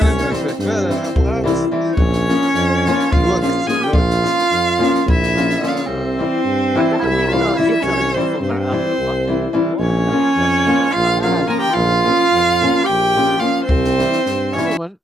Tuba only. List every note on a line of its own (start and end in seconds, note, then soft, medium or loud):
0.01 0.36 C2 loud
0.59 0.93 G2 medium
1.16 1.65 C2 loud
1.97 2.32 A#1 loud
2.54 2.89 F2 loud
3.12 3.61 A#1 loud
3.92 4.27 A#1 loud
4.51 4.85 F2 medium
5.06 5.55 A#1 loud
5.87 6.22 C2 medium
6.44 6.79 G2 medium
7.02 7.51 C2 loud
7.83 8.17 C2 loud
8.40 8.75 G2 medium
8.98 9.46 C2 loud
9.79 10.13 A#1 loud
10.36 10.70 F2 medium
10.95 11.43 A#1 loud
11.75 12.09 A#1 loud
12.31 12.65 F2 medium
12.89 13.37 A#1 medium
13.70 14.04 C2 loud
14.26 14.60 G2 medium